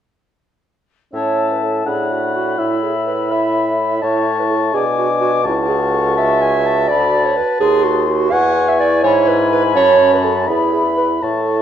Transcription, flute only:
1.15 1.89 A5 medium
1.88 4.03 B5 medium
4.03 4.77 C#6 medium
4.75 5.47 D6 medium
5.45 6.88 C#6 medium
6.89 7.35 B5 medium
7.61 8.28 C6 medium
8.33 9.07 C#6 medium
9.06 10.49 B5 medium
10.50 11.25 B5 medium
11.23 11.62 C#6 medium

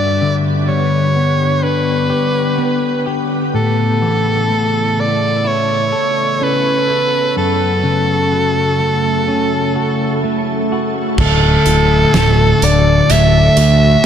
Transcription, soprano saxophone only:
0.00 0.36 D5 medium
0.68 1.65 C#5 medium
1.63 3.07 B4 medium
3.55 5.02 A4 medium
5.00 5.49 D5 medium
5.47 6.45 C#5 medium
6.44 7.37 B4 medium
7.38 10.20 A4 medium
11.20 12.65 A4 medium
12.64 13.13 D5 medium
13.11 14.06 E5 medium

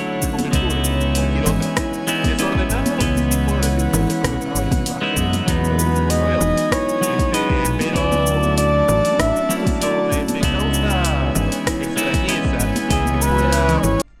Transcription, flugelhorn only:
5.49 6.12 B4 medium
6.10 6.74 D#5 loud
6.72 7.35 C#5 loud
7.34 7.81 B4 medium
7.96 8.54 D5 loud
8.58 9.22 D5 loud
9.20 9.55 E5 loud
9.83 10.26 D5 medium
12.92 13.24 G#4 loud
13.22 13.80 B4 loud
13.78 13.85 D#5 medium
13.83 14.02 C#5 loud

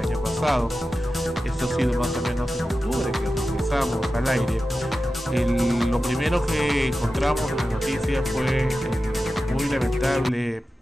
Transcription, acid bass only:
0.04 0.11 B2 medium
0.15 0.20 E3 medium
0.26 0.31 E3 loud
0.37 0.45 B2 loud
0.48 0.53 E3 medium
0.59 0.64 E3 medium
0.70 0.78 B2 loud
0.81 0.87 E3 medium
0.92 0.98 E3 loud
1.04 1.11 B2 loud
1.15 1.20 E3 medium
1.26 1.31 E3 loud
1.37 1.45 B2 medium
1.48 1.53 E3 medium
1.59 1.64 E3 loud
1.70 1.78 B2 medium
1.81 1.87 E3 medium
1.93 1.98 E3 loud
2.04 2.11 B2 loud
2.15 2.20 E3 medium
2.26 2.31 E3 medium
2.37 2.45 B2 medium
2.48 2.53 E3 medium
2.59 2.64 E3 loud
2.70 2.78 B2 loud
2.81 2.87 E3 medium
2.93 2.98 E3 loud
3.04 3.11 B2 loud
3.15 3.20 E3 medium
3.26 3.31 E3 loud
3.37 3.45 B2 loud
3.48 3.53 E3 medium
3.59 3.64 E3 loud
3.70 3.78 B2 medium
3.81 3.87 E3 medium
3.92 3.98 E3 loud
4.04 4.11 B2 loud
4.15 4.20 E3 medium
4.26 4.31 E3 loud
4.37 4.45 B2 medium
4.48 4.53 E3 medium
4.59 4.64 E3 loud
4.70 4.78 B2 loud
4.81 4.87 E3 medium
4.92 4.98 E3 medium
5.03 5.11 B2 loud
5.15 5.20 E3 medium
5.26 5.31 E3 loud
5.37 5.45 B2 loud
5.48 5.53 E3 medium
5.59 5.64 E3 loud
5.70 5.78 B2 loud
5.81 5.87 E3 medium
5.92 5.98 E3 medium
6.04 6.11 B2 loud
6.15 6.20 E3 medium
6.26 6.31 E3 loud
6.37 6.45 B2 loud
6.48 6.53 E3 medium
6.59 6.64 E3 loud
6.70 6.78 B2 loud
6.81 6.87 E3 medium
6.92 6.98 E3 loud
7.04 7.11 B2 loud
7.15 7.20 E3 medium
7.26 7.31 E3 loud
7.37 7.45 B2 loud
7.48 7.53 E3 medium
7.59 7.64 E3 loud
7.70 7.78 B2 medium
7.81 7.87 E3 medium
7.93 7.98 E3 loud
8.04 8.11 B2 loud
8.15 8.20 E3 medium
8.26 8.31 E3 medium
8.37 8.45 B2 loud
8.48 8.53 E3 medium
8.59 8.64 E3 loud
8.70 8.78 B2 loud
8.81 8.87 E3 medium
8.93 8.98 E3 loud
9.04 9.11 B2 loud
9.15 9.20 E3 medium
9.26 9.31 E3 loud
9.37 9.45 B2 loud
9.48 9.53 E3 medium
9.59 9.64 E3 loud
9.70 9.78 B2 loud
9.81 9.87 D#3 medium
9.93 9.98 D#3 loud
10.04 10.11 B2 loud
10.15 10.20 D#3 medium
10.26 10.29 D#3 medium

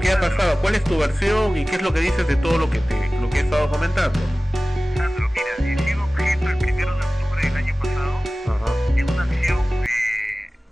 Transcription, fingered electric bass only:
0.03 1.64 F#1 medium
2.08 2.87 B1 medium
2.90 3.27 F#1 medium
3.32 4.93 F#1 medium
5.60 6.58 C#2 medium
6.61 8.22 F#1 medium
8.66 9.45 B1 medium
9.48 9.85 F#1 medium

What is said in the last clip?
que ha pasado cuál es tu versión y qué es lo que dices de todo lo que te lo que he estado comentando Sandro mira he sido objeto el primero de octubre del año pasado de una acción eh,